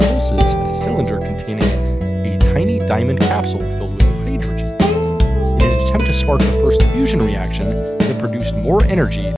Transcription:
0.00 0.36 B1 medium
0.00 0.40 G2 medium
0.00 1.61 B3 medium
0.00 0.50 D4 medium
0.00 3.20 G4 medium
0.00 0.38 A4 medium
0.00 snare loud
0.00 shaker medium
0.25 shaker medium
0.38 1.39 E1 loud
0.38 0.79 E2 medium
0.38 1.95 G4 medium
0.38 kick loud
0.65 shaker soft
0.80 4.00 E2 medium
0.80 shaker medium
1.04 shaker medium
1.21 2.00 E4 medium
1.45 shaker soft
1.61 1.93 B1 loud
1.61 2.39 B3 medium
1.61 snare loud
1.61 shaker medium
1.85 shaker medium
2.00 3.56 F#2 medium
2.00 2.79 E4 medium
2.25 shaker medium
2.40 4.10 B3 medium
2.40 kick medium
2.40 shaker medium
2.66 shaker medium
2.80 3.59 E4 medium
3.05 shaker soft
3.20 4.10 F#4 medium
3.20 snare loud
3.20 shaker medium
3.45 shaker medium
3.60 3.93 G1 medium
3.60 4.39 E4 medium
3.85 shaker soft
3.99 4.66 A1 medium
3.99 6.79 A2 medium
3.99 kick loud
3.99 shaker medium
4.23 shaker medium
4.39 5.18 E4 medium
4.64 shaker soft
4.80 5.13 E2 medium
4.80 5.59 C4 medium
4.80 5.41 A4 medium
4.80 snare loud
4.80 shaker medium
5.03 shaker medium
5.20 6.76 C2 medium
5.20 5.98 E4 medium
5.20 kick medium
5.41 5.60 G4 medium
5.41 shaker medium
5.59 6.90 C4 medium
5.59 5.97 C5 loud
5.59 kick medium
5.59 shaker medium
5.84 shaker medium
5.99 6.89 E4 medium
5.99 6.80 B4 loud
6.24 shaker soft
6.40 8.03 A4 medium
6.40 snare loud
6.40 shaker medium
6.65 shaker medium
6.80 7.78 A1 medium
6.80 7.18 A2 medium
6.80 8.36 A4 medium
6.80 kick loud
7.05 shaker medium
7.19 9.36 A2 medium
7.19 shaker medium
7.44 shaker medium
7.60 8.39 D4 medium
7.84 shaker medium
8.00 8.33 A2 medium
8.00 8.79 G3 medium
8.00 snare loud
8.00 shaker medium
8.24 shaker medium
8.40 9.36 A1 medium
8.40 9.19 D4 medium
8.64 shaker medium
8.79 9.36 G3 medium
8.79 kick medium
8.79 shaker medium
9.04 shaker medium
9.20 9.36 D4 medium

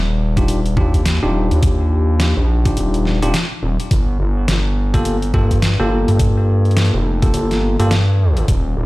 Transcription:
0.00 0.75 D#1 loud
0.37 0.59 D4 medium
0.37 0.59 D#4 medium
0.37 0.59 F4 medium
0.37 0.59 G4 medium
0.37 kick loud
0.37 closed hi-hat medium
0.48 closed hi-hat medium
0.66 closed hi-hat soft
0.77 1.20 D#2 loud
0.77 1.01 D4 medium
0.77 1.01 D#4 medium
0.77 1.01 F4 medium
0.77 1.01 G4 loud
0.77 kick loud
0.94 kick medium
0.94 closed hi-hat medium
1.06 snare loud
1.06 closed hi-hat medium
1.22 1.48 D#1 medium
1.22 2.62 D4 medium
1.22 2.61 D#4 medium
1.22 2.62 F4 medium
1.22 2.62 G4 medium
1.51 2.34 D#2 loud
1.51 closed hi-hat soft
1.63 kick loud
1.63 closed hi-hat medium
2.20 snare loud
2.20 closed hi-hat medium
2.37 2.75 A#1 loud
2.65 3.19 D4 medium
2.65 3.19 D#4 medium
2.65 3.19 F4 medium
2.65 3.19 G4 medium
2.65 kick loud
2.65 closed hi-hat medium
2.77 3.20 D#1 medium
2.77 closed hi-hat medium
2.94 closed hi-hat soft
3.05 snare soft
3.22 3.32 D#1 medium
3.22 3.34 D4 medium
3.22 3.34 D#4 medium
3.22 3.34 F4 medium
3.22 3.34 G4 loud
3.22 closed hi-hat medium
3.34 snare loud
3.34 closed hi-hat medium
3.63 3.77 D#1 medium
3.80 closed hi-hat soft
3.91 4.18 G1 loud
3.91 kick loud
3.91 closed hi-hat medium
4.20 4.46 G1 loud
4.48 5.32 G1 loud
4.48 snare loud
4.48 closed hi-hat medium
4.94 5.16 A#3 medium
4.94 5.16 F4 medium
4.94 5.16 G4 medium
4.94 5.16 A4 loud
4.94 kick loud
4.94 closed hi-hat medium
5.05 closed hi-hat medium
5.22 closed hi-hat soft
5.34 5.77 G2 loud
5.34 5.58 A#3 medium
5.34 5.58 F4 medium
5.34 5.58 G4 medium
5.34 5.58 A4 loud
5.34 kick loud
5.51 kick medium
5.51 closed hi-hat medium
5.62 snare loud
5.62 closed hi-hat medium
5.80 6.06 G1 medium
5.80 7.19 A#3 medium
5.80 7.19 F4 medium
5.80 7.19 G4 medium
5.80 7.19 A4 loud
6.08 6.91 G2 loud
6.08 closed hi-hat soft
6.19 kick loud
6.19 closed hi-hat medium
6.65 closed hi-hat soft
6.71 closed hi-hat soft
6.77 snare loud
6.77 closed hi-hat medium
6.85 closed hi-hat soft
6.94 7.32 F1 loud
7.22 7.76 A#3 medium
7.22 7.76 F4 medium
7.22 7.76 G4 medium
7.22 7.76 A4 medium
7.22 kick loud
7.22 closed hi-hat medium
7.34 7.77 G1 loud
7.34 closed hi-hat medium
7.51 snare soft
7.51 closed hi-hat soft
7.80 8.46 G2 medium
7.80 7.91 A#3 medium
7.80 7.91 F4 medium
7.80 7.91 G4 medium
7.80 7.91 A4 medium
7.80 closed hi-hat medium
7.91 snare loud
7.91 closed hi-hat medium
8.37 closed hi-hat soft
8.48 8.75 D#1 medium
8.48 8.85 G4 medium
8.48 8.85 F5 medium
8.48 8.85 D6 medium
8.48 kick loud
8.48 closed hi-hat medium
8.77 8.85 D#1 loud

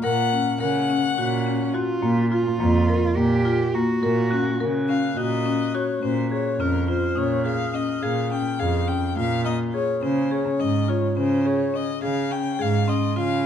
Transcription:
0.03 0.47 A#2 medium
0.03 0.19 A#4 medium
0.03 0.56 F#5 loud
0.33 0.47 C#4 medium
0.60 1.04 C#3 medium
0.60 0.75 A#4 medium
0.60 1.70 F#5 loud
0.90 1.05 C#4 medium
1.17 1.83 A#2 medium
1.17 1.75 C#4 medium
1.17 1.33 F#4 medium
1.46 1.61 C#4 medium
1.73 2.31 F4 medium
1.73 1.89 F#4 medium
2.02 2.47 A#2 medium
2.02 2.18 A#3 medium
2.32 2.47 F4 medium
2.32 3.18 F4 medium
2.60 3.04 F2 medium
2.60 2.75 A#3 medium
2.89 3.04 A#4 medium
3.16 3.83 A#2 medium
3.16 3.32 A#3 medium
3.16 3.76 G4 medium
3.45 3.60 F4 medium
3.74 3.90 A#3 medium
3.74 4.89 F#4 medium
4.02 4.46 A#2 medium
4.02 4.18 A#4 medium
4.31 4.47 C#4 medium
4.31 6.20 F#6 medium
4.60 5.04 C#3 medium
4.60 4.75 A#4 medium
4.88 5.04 C#4 medium
4.88 5.11 F5 medium
5.11 5.18 F5 medium
5.17 5.83 A#2 medium
5.17 5.32 F#4 medium
5.17 5.76 D#5 medium
5.46 5.61 C#4 medium
5.74 5.89 F#4 medium
5.74 6.03 C#5 medium
6.03 6.47 A#2 medium
6.03 6.18 C#4 medium
6.03 6.29 C5 medium
6.32 6.46 G#4 medium
6.32 6.62 C#5 medium
6.60 7.04 F2 medium
6.60 6.75 C#4 medium
6.60 6.88 A#4 medium
6.60 8.49 F6 medium
6.88 7.03 F4 medium
6.88 7.19 C5 medium
7.16 7.83 A#2 medium
7.16 7.32 C#4 medium
7.16 7.45 C#5 medium
7.16 9.05 D#6 soft
7.45 7.60 G#4 medium
7.45 7.76 F5 medium
7.74 7.89 C#4 medium
7.74 8.04 D#5 medium
8.02 8.46 A#2 medium
8.02 8.18 G#4 medium
8.02 8.31 F5 medium
8.31 8.46 C#4 medium
8.31 8.61 G5 medium
8.59 9.04 F2 medium
8.59 8.75 G#4 medium
8.59 8.89 F5 medium
8.87 9.03 C#4 medium
8.87 9.16 G5 medium
9.17 9.83 A#2 medium
9.17 9.32 F4 medium
9.17 9.44 F5 medium
9.45 9.61 A#3 medium
9.45 9.58 D#5 medium
9.74 9.89 G#4 medium
9.74 10.00 C#5 medium
10.03 10.47 C#3 medium
10.03 10.18 C#4 medium
10.03 10.33 C5 medium
10.31 10.46 G#4 medium
10.31 10.62 C#5 medium
10.60 11.04 G#2 medium
10.60 10.75 C#4 medium
10.60 10.91 D#5 medium
10.88 11.03 F4 medium
10.88 11.16 C#5 medium
11.17 11.83 C#3 medium
11.17 11.32 C#4 medium
11.17 11.48 C5 medium
11.45 11.60 G#4 medium
11.45 11.77 C#5 medium
11.74 11.89 C#4 medium
11.74 12.02 D#5 medium
12.02 12.46 C#3 medium
12.02 12.17 G#4 medium
12.02 12.33 F5 medium
12.31 12.46 C#4 medium
12.31 12.63 G5 medium
12.59 13.04 G#2 medium
12.59 12.74 G#4 medium
12.59 12.90 F5 medium
12.88 13.03 C#4 medium
12.88 13.17 D#5 medium
12.88 13.46 C6 medium
13.16 13.46 C#3 medium
13.16 13.31 F4 medium
13.16 13.46 F5 medium

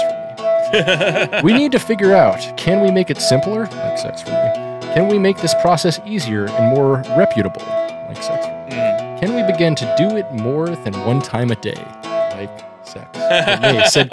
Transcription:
0.00 0.10 B3 medium
0.09 0.63 A2 medium
0.37 0.54 E3 medium
0.37 0.54 A3 medium
0.37 0.54 C#4 loud
0.37 0.54 E4 loud
0.55 0.66 C#4 medium
0.55 0.65 E4 medium
0.65 1.19 B2 medium
0.93 1.09 F#3 medium
0.93 1.10 B3 medium
0.93 1.10 D#4 medium
0.93 1.09 F#4 loud
1.10 1.21 D#4 medium
1.10 1.21 F#4 medium
1.21 1.48 G#2 medium
1.49 1.76 F#2 medium
1.76 2.30 E2 loud
2.03 2.20 E3 medium
2.03 2.21 G#3 loud
2.03 2.21 B3 loud
2.03 2.20 E4 loud
2.21 2.32 B3 soft
2.21 2.32 E4 medium
2.32 2.86 B2 medium
2.60 2.87 E3 medium
2.60 2.87 G#3 medium
2.60 2.87 B3 medium
2.60 2.87 E4 medium
2.88 3.41 E2 loud
3.15 3.32 E3 medium
3.15 3.32 G#3 loud
3.15 3.33 B3 loud
3.15 3.31 E4 medium
3.32 3.44 B3 soft
3.32 3.43 E4 medium
3.43 3.97 B2 medium
3.71 3.87 E3 medium
3.71 3.88 G#3 medium
3.71 3.88 B3 medium
3.71 3.86 E4 medium
3.87 3.99 B3 soft
3.87 3.98 E4 medium
3.99 4.52 E2 medium
4.26 4.42 E3 medium
4.26 4.43 G#3 medium
4.26 4.43 B3 medium
4.26 4.41 E4 loud
4.42 4.54 B3 medium
4.42 4.53 E4 medium
4.55 5.08 B2 loud
4.81 4.98 E3 medium
4.81 4.98 G#3 medium
4.81 4.99 B3 medium
4.81 4.98 E4 medium
4.99 5.10 B3 medium
4.99 5.10 E4 medium
5.10 5.63 E2 loud
5.37 5.54 E3 medium
5.37 5.54 G#3 loud
5.37 5.55 B3 loud
5.37 5.54 E4 loud
5.55 5.66 B3 medium
5.55 5.65 E4 medium
5.67 5.92 F#2 medium
5.92 6.19 G#2 medium
6.20 6.74 A2 loud
6.47 6.64 E3 loud
6.47 6.65 A3 medium
6.47 6.65 C#4 medium
6.47 6.65 E4 loud
6.66 6.77 C#4 medium
6.66 6.76 E4 medium
6.75 7.29 E2 medium
7.04 7.20 E3 medium
7.04 7.21 A3 medium
7.04 7.21 C#4 loud
7.04 7.20 E4 medium
7.21 7.32 C#4 soft
7.21 7.32 E4 medium
7.31 7.85 A2 loud
7.59 7.76 E3 medium
7.59 7.76 A3 loud
7.59 7.76 C#4 medium
7.59 7.76 E4 loud
7.77 7.88 C#4 medium
7.77 7.87 E4 medium
7.88 8.41 E2 loud
8.15 8.31 E3 medium
8.15 8.32 A3 medium
8.15 8.32 C#4 loud
8.15 8.31 E4 medium
8.32 8.43 C#4 medium
8.32 8.43 E4 medium
8.43 8.97 E2 loud
8.71 8.87 E3 medium
8.71 8.87 G#3 loud
8.71 8.88 B3 medium
8.71 8.86 E4 medium
8.88 8.99 B3 medium
8.88 8.98 E4 medium
8.98 9.52 B2 loud
9.26 9.53 E3 medium
9.26 9.53 G#3 medium
9.26 9.54 B3 loud
9.26 9.54 E4 medium
9.54 10.08 E2 medium
9.81 9.98 E3 medium
9.81 9.98 G#3 medium
9.81 9.98 B3 medium
9.81 9.97 E4 loud
9.99 10.10 B3 soft
9.99 10.09 E4 medium
10.10 10.36 G#2 medium
10.38 10.64 A2 medium
10.66 11.19 B2 medium
10.93 11.09 F#3 medium
10.93 11.10 B3 loud
10.93 11.10 D#4 loud
10.93 11.08 F#4 medium
11.10 11.21 D#4 medium
11.10 11.20 F#4 medium
11.21 11.47 F#2 medium
11.48 11.75 G#2 medium
11.76 12.29 A2 loud
12.03 12.20 E3 medium
12.03 12.20 A3 loud
12.03 12.21 C#4 medium
12.03 12.19 E4 loud
12.20 12.32 C#4 medium
12.20 12.31 E4 medium
12.31 12.58 G#2 medium
12.59 12.86 F#2 medium
12.87 13.40 E2 loud
13.14 13.31 E3 medium
13.14 13.31 G#3 medium
13.14 13.31 B3 medium
13.14 13.31 E4 medium
13.32 13.43 B3 soft
13.32 13.42 E4 medium
13.42 13.89 A2 medium
13.69 13.86 E3 medium
13.69 13.87 A3 loud
13.69 13.87 C#4 loud
13.69 13.85 E4 medium

